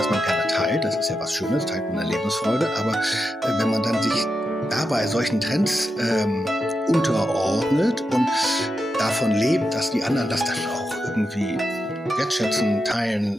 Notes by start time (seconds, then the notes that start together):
Already playing: A3 F#4 C5 E5
0.10 E3 G#4 E5
0.28 G#4 E5
0.44 E4
0.59 E3 G#4
0.93 G#4
1.09 E3
1.43 E4
1.60 F#3
1.94 G#3
2.09 A2 A4 C#5
2.42 C#4 E5
2.59 A2 A4 E5
2.92 E4 F#5
3.12 A2
3.42 C#4 E5
3.60 A2 A4 C#5
3.93 C#4 E5
4.10 D3 F#3 A3 D4 D5
4.15 F#4
4.46 A3
4.62 D3 F#4
4.96 D4
5.13 D3
5.44 A3
5.62 D3 F#4
5.96 A3
6.10 A2 A4
6.45 C#4 E5
6.61 A2 A4
6.94 E4 C#5
7.10 A2
7.45 C#4
7.59 A2 A4 B4
7.92 C#4
8.09 A2 C#4 A4
8.27 E4
8.42 C#4 B4
8.59 A2 F#4
8.78 A4
8.94 E4 C#5
9.09 A2 E5
9.43 C#4
9.61 A2 A4
9.92 C#4
10.07 E3 B3 E4 G#4
10.41 E4 G#5
10.56 E3 G#4
10.91 G#4 F#5
11.07 E3
11.41 E4
11.56 F#3 E5
11.89 E3
12.05 D3 F#4
12.10 D5
12.39 A3 E5
12.56 D3 F#4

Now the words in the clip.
das man gerne teilt. Das ist ja was Schönes, teilt man eine Lebensfreude. Aber äh, wenn man dann sich dabei solchen Trends ähm, unterordnet und davon lebt, dass die anderen das dann auch irgendwie wertschätzen, teilen,